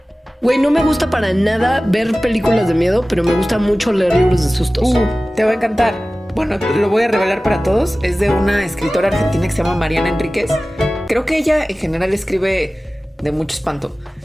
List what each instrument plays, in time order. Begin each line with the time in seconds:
0.49 resonator guitar played with a steel bar B4
0.76 upright bass E2, ukulele D#4 E4 G#4 B4, resonator guitar played with a steel bar D#5
1.60 ukulele D#4 E4 G#4 B4
2.12 ukulele E4 B4, resonator guitar played with a steel bar E5
2.43 upright bass B1, ukulele D#4 E4 G#4 B4, resonator guitar played with a steel bar F#5
3.27 ukulele D#4 E4 G#4 B4, resonator guitar played with a steel bar G#5
3.80 ukulele D#4 E4 B4
4.10 upright bass B1, ukulele D#4 F#4 A4 B4, resonator guitar played with a steel bar F#5
4.94 ukulele D#4 F#4 A4 B4, resonator guitar played with a steel bar D#5
5.46 ukulele D#4 F#4 B4
5.78 upright bass F#2, ukulele D#4 F#4 A4 B4, resonator guitar played with a steel bar C#5
6.61 ukulele D#4 F#4 A4 B4, resonator guitar played with a steel bar B4
7.12 ukulele D#4 F#4 B4, resonator guitar played with a steel bar B4
7.44 upright bass C#2, ukulele C#4 E4 G#4 B4
8.28 ukulele C#4 E4 G#4 B4
8.81 ukulele C#4 E4 B4, resonator guitar played with a steel bar D#5
9.12 upright bass G#1, ukulele C#4 E4 G#4 B4, resonator guitar played with a steel bar D#5
9.25 resonator guitar played with a steel bar E5
9.65 resonator guitar played with a steel bar G#5
9.96 ukulele C#4 E4 G#4 B4, resonator guitar played with a steel bar E5
10.49 ukulele C#4 E4 B4, resonator guitar played with a steel bar C#5
10.79 upright bass F#2, ukulele E4 F#4 A4 C#5, resonator guitar played with a steel bar E5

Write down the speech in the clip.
Güey, no me gusta para nada ver películas de miedo, pero me gusta mucho leer libros de sustos. Uh, te va a encantar. Bueno, lo voy a revelar para todos. Es de una escritora argentina que se llama Mariana Enríquez. Creo que ella en general escribe de mucho espanto.